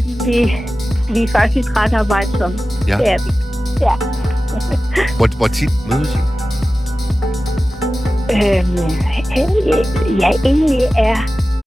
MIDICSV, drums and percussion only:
0, 0, Header, 1, 2, 480
1, 0, Start_track
1, 0, Key_signature, 0, "minor"
1, 0, Tempo, 476190
1, 1879, Time_signature, 4, 2, 24, 8
1, 11711, End_track
2, 0, Start_track
2, 0, Title_t, "Drums"
2, 80, Note_on_c, 9, 54, 41
2, 181, Note_off_c, 9, 54, 0
2, 199, Note_on_c, 9, 46, 82
2, 299, Note_off_c, 9, 46, 0
2, 327, Note_on_c, 9, 54, 75
2, 428, Note_off_c, 9, 54, 0
2, 438, Note_on_c, 9, 54, 64
2, 439, Note_on_c, 9, 36, 117
2, 539, Note_off_c, 9, 54, 0
2, 540, Note_off_c, 9, 36, 0
2, 565, Note_on_c, 9, 54, 34
2, 665, Note_off_c, 9, 54, 0
2, 678, Note_on_c, 9, 46, 65
2, 779, Note_off_c, 9, 46, 0
2, 800, Note_on_c, 9, 46, 33
2, 801, Note_on_c, 9, 54, 71
2, 900, Note_off_c, 9, 46, 0
2, 902, Note_off_c, 9, 54, 0
2, 917, Note_on_c, 9, 54, 63
2, 919, Note_on_c, 9, 36, 113
2, 1018, Note_off_c, 9, 54, 0
2, 1020, Note_off_c, 9, 36, 0
2, 1038, Note_on_c, 9, 54, 35
2, 1138, Note_off_c, 9, 54, 0
2, 1159, Note_on_c, 9, 46, 75
2, 1259, Note_off_c, 9, 46, 0
2, 1281, Note_on_c, 9, 54, 69
2, 1382, Note_off_c, 9, 54, 0
2, 1399, Note_on_c, 9, 36, 119
2, 1404, Note_on_c, 9, 54, 67
2, 1499, Note_off_c, 9, 36, 0
2, 1505, Note_off_c, 9, 54, 0
2, 1521, Note_on_c, 9, 54, 41
2, 1622, Note_off_c, 9, 54, 0
2, 1639, Note_on_c, 9, 46, 69
2, 1739, Note_off_c, 9, 46, 0
2, 1763, Note_on_c, 9, 54, 76
2, 1864, Note_off_c, 9, 54, 0
2, 1877, Note_on_c, 9, 54, 69
2, 1879, Note_on_c, 9, 36, 120
2, 1977, Note_off_c, 9, 54, 0
2, 1979, Note_off_c, 9, 36, 0
2, 1998, Note_on_c, 9, 54, 44
2, 2098, Note_off_c, 9, 54, 0
2, 2118, Note_on_c, 9, 46, 83
2, 2219, Note_off_c, 9, 46, 0
2, 2233, Note_on_c, 9, 54, 81
2, 2334, Note_off_c, 9, 54, 0
2, 2358, Note_on_c, 9, 36, 116
2, 2364, Note_on_c, 9, 54, 64
2, 2459, Note_off_c, 9, 36, 0
2, 2465, Note_off_c, 9, 54, 0
2, 2481, Note_on_c, 9, 54, 41
2, 2582, Note_off_c, 9, 54, 0
2, 2598, Note_on_c, 9, 46, 68
2, 2699, Note_off_c, 9, 46, 0
2, 2720, Note_on_c, 9, 46, 33
2, 2721, Note_on_c, 9, 54, 81
2, 2820, Note_off_c, 9, 46, 0
2, 2821, Note_off_c, 9, 54, 0
2, 2833, Note_on_c, 9, 54, 69
2, 2838, Note_on_c, 9, 36, 117
2, 2934, Note_off_c, 9, 54, 0
2, 2939, Note_off_c, 9, 36, 0
2, 2955, Note_on_c, 9, 54, 37
2, 3056, Note_off_c, 9, 54, 0
2, 3078, Note_on_c, 9, 46, 81
2, 3179, Note_off_c, 9, 46, 0
2, 3206, Note_on_c, 9, 54, 72
2, 3307, Note_off_c, 9, 54, 0
2, 3318, Note_on_c, 9, 36, 127
2, 3318, Note_on_c, 9, 54, 59
2, 3419, Note_off_c, 9, 36, 0
2, 3419, Note_off_c, 9, 54, 0
2, 3439, Note_on_c, 9, 54, 41
2, 3539, Note_off_c, 9, 54, 0
2, 3558, Note_on_c, 9, 46, 70
2, 3658, Note_off_c, 9, 46, 0
2, 3684, Note_on_c, 9, 54, 80
2, 3785, Note_off_c, 9, 54, 0
2, 3796, Note_on_c, 9, 54, 68
2, 3798, Note_on_c, 9, 36, 125
2, 3897, Note_off_c, 9, 54, 0
2, 3899, Note_off_c, 9, 36, 0
2, 3924, Note_on_c, 9, 54, 43
2, 4025, Note_off_c, 9, 54, 0
2, 4038, Note_on_c, 9, 46, 82
2, 4139, Note_off_c, 9, 46, 0
2, 4162, Note_on_c, 9, 54, 80
2, 4263, Note_off_c, 9, 54, 0
2, 4277, Note_on_c, 9, 54, 68
2, 4278, Note_on_c, 9, 36, 118
2, 4377, Note_off_c, 9, 54, 0
2, 4379, Note_off_c, 9, 36, 0
2, 4399, Note_on_c, 9, 54, 40
2, 4500, Note_off_c, 9, 54, 0
2, 4517, Note_on_c, 9, 46, 75
2, 4617, Note_off_c, 9, 46, 0
2, 4639, Note_on_c, 9, 46, 34
2, 4640, Note_on_c, 9, 54, 76
2, 4740, Note_off_c, 9, 46, 0
2, 4741, Note_off_c, 9, 54, 0
2, 4758, Note_on_c, 9, 36, 118
2, 4760, Note_on_c, 9, 54, 70
2, 4859, Note_off_c, 9, 36, 0
2, 4861, Note_off_c, 9, 54, 0
2, 4878, Note_on_c, 9, 54, 42
2, 4979, Note_off_c, 9, 54, 0
2, 4997, Note_on_c, 9, 46, 82
2, 5098, Note_off_c, 9, 46, 0
2, 5113, Note_on_c, 9, 54, 80
2, 5214, Note_off_c, 9, 54, 0
2, 5238, Note_on_c, 9, 36, 123
2, 5243, Note_on_c, 9, 54, 63
2, 5339, Note_off_c, 9, 36, 0
2, 5344, Note_off_c, 9, 54, 0
2, 5356, Note_on_c, 9, 54, 39
2, 5457, Note_off_c, 9, 54, 0
2, 5477, Note_on_c, 9, 46, 73
2, 5578, Note_off_c, 9, 46, 0
2, 5593, Note_on_c, 9, 54, 83
2, 5694, Note_off_c, 9, 54, 0
2, 5718, Note_on_c, 9, 36, 122
2, 5723, Note_on_c, 9, 54, 76
2, 5819, Note_off_c, 9, 36, 0
2, 5824, Note_off_c, 9, 54, 0
2, 5845, Note_on_c, 9, 54, 38
2, 5946, Note_off_c, 9, 54, 0
2, 5958, Note_on_c, 9, 46, 85
2, 6058, Note_off_c, 9, 46, 0
2, 6087, Note_on_c, 9, 54, 79
2, 6188, Note_off_c, 9, 54, 0
2, 6197, Note_on_c, 9, 54, 64
2, 6198, Note_on_c, 9, 36, 121
2, 6298, Note_off_c, 9, 54, 0
2, 6299, Note_off_c, 9, 36, 0
2, 6316, Note_on_c, 9, 54, 35
2, 6417, Note_off_c, 9, 54, 0
2, 6437, Note_on_c, 9, 46, 72
2, 6538, Note_off_c, 9, 46, 0
2, 6557, Note_on_c, 9, 54, 78
2, 6559, Note_on_c, 9, 46, 34
2, 6658, Note_off_c, 9, 54, 0
2, 6660, Note_off_c, 9, 46, 0
2, 6678, Note_on_c, 9, 36, 115
2, 6681, Note_on_c, 9, 54, 73
2, 6779, Note_off_c, 9, 36, 0
2, 6782, Note_off_c, 9, 54, 0
2, 6799, Note_on_c, 9, 54, 44
2, 6900, Note_off_c, 9, 54, 0
2, 6917, Note_on_c, 9, 46, 85
2, 7018, Note_off_c, 9, 46, 0
2, 7042, Note_on_c, 9, 54, 80
2, 7143, Note_off_c, 9, 54, 0
2, 7158, Note_on_c, 9, 36, 126
2, 7161, Note_on_c, 9, 54, 61
2, 7259, Note_off_c, 9, 36, 0
2, 7262, Note_off_c, 9, 54, 0
2, 7280, Note_on_c, 9, 54, 40
2, 7381, Note_off_c, 9, 54, 0
2, 7398, Note_on_c, 9, 46, 73
2, 7499, Note_off_c, 9, 46, 0
2, 7517, Note_on_c, 9, 54, 83
2, 7618, Note_off_c, 9, 54, 0
2, 7638, Note_on_c, 9, 36, 120
2, 7646, Note_on_c, 9, 54, 65
2, 7739, Note_off_c, 9, 36, 0
2, 7746, Note_off_c, 9, 54, 0
2, 7762, Note_on_c, 9, 54, 37
2, 7863, Note_off_c, 9, 54, 0
2, 7878, Note_on_c, 9, 46, 80
2, 7979, Note_off_c, 9, 46, 0
2, 8000, Note_on_c, 9, 54, 87
2, 8101, Note_off_c, 9, 54, 0
2, 8117, Note_on_c, 9, 54, 70
2, 8118, Note_on_c, 9, 36, 119
2, 8218, Note_off_c, 9, 54, 0
2, 8219, Note_off_c, 9, 36, 0
2, 8242, Note_on_c, 9, 54, 36
2, 8343, Note_off_c, 9, 54, 0
2, 8358, Note_on_c, 9, 46, 69
2, 8459, Note_off_c, 9, 46, 0
2, 8476, Note_on_c, 9, 54, 72
2, 8480, Note_on_c, 9, 46, 33
2, 8577, Note_off_c, 9, 54, 0
2, 8581, Note_off_c, 9, 46, 0
2, 8596, Note_on_c, 9, 54, 69
2, 8598, Note_on_c, 9, 36, 117
2, 8697, Note_off_c, 9, 54, 0
2, 8699, Note_off_c, 9, 36, 0
2, 8721, Note_on_c, 9, 54, 38
2, 8822, Note_off_c, 9, 54, 0
2, 8839, Note_on_c, 9, 46, 78
2, 8940, Note_off_c, 9, 46, 0
2, 8963, Note_on_c, 9, 54, 83
2, 9064, Note_off_c, 9, 54, 0
2, 9075, Note_on_c, 9, 54, 68
2, 9078, Note_on_c, 9, 36, 122
2, 9175, Note_off_c, 9, 54, 0
2, 9179, Note_off_c, 9, 36, 0
2, 9203, Note_on_c, 9, 54, 41
2, 9304, Note_off_c, 9, 54, 0
2, 9319, Note_on_c, 9, 46, 67
2, 9420, Note_off_c, 9, 46, 0
2, 9435, Note_on_c, 9, 54, 85
2, 9536, Note_off_c, 9, 54, 0
2, 9557, Note_on_c, 9, 54, 64
2, 9559, Note_on_c, 9, 36, 115
2, 9658, Note_off_c, 9, 54, 0
2, 9659, Note_off_c, 9, 36, 0
2, 9680, Note_on_c, 9, 54, 39
2, 9780, Note_off_c, 9, 54, 0
2, 9798, Note_on_c, 9, 46, 76
2, 9899, Note_off_c, 9, 46, 0
2, 9916, Note_on_c, 9, 54, 80
2, 10016, Note_off_c, 9, 54, 0
2, 10038, Note_on_c, 9, 54, 64
2, 10039, Note_on_c, 9, 36, 114
2, 10139, Note_off_c, 9, 54, 0
2, 10140, Note_off_c, 9, 36, 0
2, 10159, Note_on_c, 9, 54, 36
2, 10260, Note_off_c, 9, 54, 0
2, 10279, Note_on_c, 9, 46, 68
2, 10380, Note_off_c, 9, 46, 0
2, 10401, Note_on_c, 9, 46, 32
2, 10402, Note_on_c, 9, 54, 70
2, 10501, Note_off_c, 9, 46, 0
2, 10503, Note_off_c, 9, 54, 0
2, 10519, Note_on_c, 9, 36, 112
2, 10527, Note_on_c, 9, 54, 64
2, 10620, Note_off_c, 9, 36, 0
2, 10628, Note_off_c, 9, 54, 0
2, 10640, Note_on_c, 9, 54, 40
2, 10740, Note_off_c, 9, 54, 0
2, 10759, Note_on_c, 9, 46, 78
2, 10860, Note_off_c, 9, 46, 0
2, 10881, Note_on_c, 9, 54, 73
2, 10982, Note_off_c, 9, 54, 0
2, 10997, Note_on_c, 9, 54, 57
2, 10999, Note_on_c, 9, 36, 117
2, 11098, Note_off_c, 9, 54, 0
2, 11100, Note_off_c, 9, 36, 0
2, 11129, Note_on_c, 9, 54, 37
2, 11230, Note_off_c, 9, 54, 0
2, 11239, Note_on_c, 9, 46, 68
2, 11340, Note_off_c, 9, 46, 0
2, 11363, Note_on_c, 9, 54, 79
2, 11464, Note_off_c, 9, 54, 0
2, 11479, Note_on_c, 9, 36, 114
2, 11482, Note_on_c, 9, 54, 69
2, 11580, Note_off_c, 9, 36, 0
2, 11583, Note_off_c, 9, 54, 0
2, 11602, Note_on_c, 9, 54, 38
2, 11703, Note_off_c, 9, 54, 0
2, 11711, End_track
0, 0, End_of_file